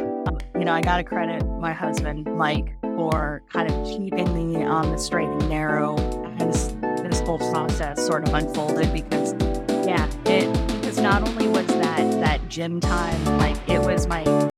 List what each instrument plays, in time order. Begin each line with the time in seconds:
Already playing: synth keys B3 D4 E4 G4
0.26 kick
0.40 finger snap
0.54 synth keys B3 D4 E4 G4
0.83 finger snap, kick
1.11 synth keys A3 C4 E4 A4
1.40 kick
1.83 synth keys A3 C4 E4 A4
1.97 finger snap, kick
2.26 synth keys A3 C4 E4 A4
2.55 kick
2.83 synth keys A3 C4 E4 A4
3.12 finger snap, kick
3.54 synth keys A3 C4 E4 A4
3.69 ambient pad D2 D3 A3 F#4, synth keys A3 D4 F#4 A4, kick, snare, riser
4.12 synth keys A3 D4 F#4 A4
4.26 kick, snare
4.54 synth keys A3 D4 F#4 A4
4.83 synth keys A3 D4 F#4 C5, kick, snare
5.11 synth keys A3 D4 F#4 C5
5.40 kick, snare
5.68 synth keys A3 D4 F#4 A4
5.97 ambient pad B2 F#3 D#4, synth keys B3 D#4 F#4 A4, kick, snare
6.12 closed hi-hat
6.40 synth keys B3 D#4 F#4 A4, closed hi-hat
6.55 kick, snare
6.69 closed hi-hat
6.83 synth keys B3 D#4 F#4 A4 A5
6.97 closed hi-hat
7.12 synth keys B3 D#4 F#4 A4 B5, kick, snare
7.26 closed hi-hat
7.40 synth keys B3 D#4 F#4 A4
7.55 closed hi-hat
7.69 synth keys F#5, kick, snare
7.83 closed hi-hat
7.97 synth keys B3 D#4 F#4 B4 F#5
8.12 closed hi-hat
8.26 ambient pad G3 D4 E4, synth keys B3 D4 E4 G4, kick, snare, shaker
8.40 closed hi-hat, shaker
8.54 snare, open hi-hat, shaker
8.68 synth keys B3 D4 E4 G4, closed hi-hat, shaker
8.83 kick, snare, shaker
8.98 closed hi-hat, shaker
9.11 synth keys B3 D4 E4 G4, snare, open hi-hat, shaker
9.26 closed hi-hat, shaker
9.40 synth keys B3 D4 E4 G4, kick, snare, shaker
9.54 closed hi-hat, shaker
9.68 synth keys B3 D4 E4 G4, snare, open hi-hat, shaker
9.83 closed hi-hat, shaker
9.97 kick, snare, shaker
10.11 closed hi-hat, shaker
10.26 ambient pad A2 A3 C4, synth keys A3 C4 E4 A4, snare, open hi-hat, shaker
10.40 snare, closed hi-hat, shaker
10.54 kick, snare, shaker
10.69 snare, closed hi-hat, shaker
10.83 snare, open hi-hat, shaker
10.97 synth keys A3 C4 E4 F#4, snare, closed hi-hat, shaker
11.11 kick, snare, shaker
11.26 snare, closed hi-hat, shaker
11.40 synth keys A3 C4 E4 A4, snare, open hi-hat, shaker
11.54 snare, closed hi-hat, shaker
11.68 synth keys A3 C4 E4 F#4, snare, shaker
11.83 snare, closed hi-hat, shaker
11.97 synth keys A3 C4 E4 F#4, open hi-hat, shaker
12.12 closed hi-hat, shaker
12.26 kick, snare
12.83 ambient pad D3 D4 F#4 A4, synth keys A3 D4 F#4 A4 D5, kick, crash, downlifter, shaker
12.98 closed hi-hat, shaker
13.12 fingered electric bass D2, open hi-hat, shaker
13.26 synth keys A3 D4 F#4 A4 D5, closed hi-hat, shaker
13.40 kick, snare, clap, shaker
13.55 closed hi-hat, shaker
13.69 fingered electric bass C2, synth keys A3 D4 F#4 A4 D5, open hi-hat, shaker
13.83 closed hi-hat, shaker
13.97 kick, shaker
14.12 clap, closed hi-hat, shaker
14.26 fingered electric bass D3, synth keys A3 D4 F#4 A4 D5, open hi-hat, shaker
14.40 closed hi-hat, shaker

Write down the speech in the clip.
um, you know, I got to credit my husband Mike for kind of keeping me on the straight and narrow as this whole process sort of unfolded because yeah, it because not only was that that gym time like it was my